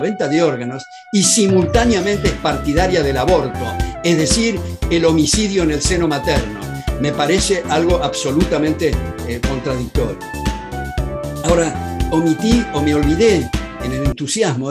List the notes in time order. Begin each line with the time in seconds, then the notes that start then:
Already playing: F#5
1.23 E5, high tom
1.49 D5, mid tom
1.62 floor tom
1.74 D2 A3 C#4 E4 F#4, kick, crash
2.00 E5, closed hi-hat
2.13 D2, closed hi-hat
2.26 A3 C#4 E4 A4, kick, snare, clap
2.39 closed hi-hat
2.51 C#2 E5, closed hi-hat
2.64 closed hi-hat
2.77 C#2 A3 C#4 E4 F#4 F#5, kick, closed hi-hat
2.90 closed hi-hat
3.03 D2, closed hi-hat
3.15 closed hi-hat
3.28 A3 C#4 E4 F#4, kick, snare, clap
3.42 closed hi-hat
3.54 F2 C4 E4 G4 A4 G5, open hi-hat
3.67 closed hi-hat
3.80 kick, closed hi-hat
3.94 E5
4.05 closed hi-hat
4.18 F2 C5, closed hi-hat
4.31 C4 E4 G4 A4, kick, snare, clap
4.56 F2, closed hi-hat
4.69 closed hi-hat
4.82 E2 C4 E4 G4 A4, kick, closed hi-hat
5.08 E2, closed hi-hat
5.21 closed hi-hat
5.33 B4 G5, kick, snare, clap
5.59 C2 G4 E5, open hi-hat
5.72 E4 C5, closed hi-hat
5.84 D2 C#4 E4 F#4 A4, kick, closed hi-hat
5.98 closed hi-hat
6.11 A5, closed hi-hat
6.23 D2, closed hi-hat
6.36 C#4 E4 F#4 A4, kick, snare, clap
6.49 closed hi-hat
6.62 C#2 F#5, closed hi-hat
6.74 closed hi-hat
6.87 C#2 C#3 E4 F#4 A4 D5, kick, closed hi-hat
7.13 D2, closed hi-hat
7.25 closed hi-hat
7.38 C#4 E4 F#4 A4 C#5, kick, snare, clap
7.51 closed hi-hat
7.64 F2 C4 E4 G4 A4 C5, open hi-hat
7.77 closed hi-hat
7.90 kick, closed hi-hat
8.15 closed hi-hat
8.28 F2, closed hi-hat
8.41 C4 E4 G4 A4, kick, snare, clap
8.54 closed hi-hat
8.66 F2, closed hi-hat
8.80 closed hi-hat
8.92 E2 C4 E4 G4 A4, kick, closed hi-hat
9.05 closed hi-hat
9.18 E2, closed hi-hat
9.31 closed hi-hat
9.43 C4 E4 G4 C5, kick, snare, clap
9.70 C2, open hi-hat
9.83 closed hi-hat
9.95 D2 C#4 E4 F#4 A4, kick, closed hi-hat
10.09 closed hi-hat
10.21 A5, closed hi-hat
10.34 D2, closed hi-hat
10.46 C#4 E4 F#4 B4, kick, snare, clap
10.72 C#2 F#5, closed hi-hat
10.85 closed hi-hat
10.97 C#2 C#3 E4 F#4 A4 D5, kick, closed hi-hat
11.23 D2, closed hi-hat
11.36 closed hi-hat
11.49 C#4 E4 F#4 G#4 F#5, kick, snare, clap
11.62 closed hi-hat
11.75 F2 C4 E4 G4 A4 G5, open hi-hat
11.88 closed hi-hat
12.00 kick, closed hi-hat
12.14 closed hi-hat
12.26 closed hi-hat
12.39 F2, closed hi-hat
12.52 C4 E4 G4 A4, kick, snare, clap
12.77 F2, closed hi-hat
12.90 closed hi-hat
13.03 E2 C4 E4 G4 A4, kick, closed hi-hat
13.16 closed hi-hat
13.29 E2, closed hi-hat
13.41 closed hi-hat
13.54 C4 E4 G4 C5 E5, kick, snare, clap
13.80 C2 D5, open hi-hat
13.93 closed hi-hat
14.05 D2 C#4 E4 F#4 A4, kick, closed hi-hat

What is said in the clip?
venta de órganos y simultáneamente es partidaria del aborto, es decir, el homicidio en el seno materno. Me parece algo absolutamente eh, contradictorio. Ahora, omití o me olvidé en el entusiasmo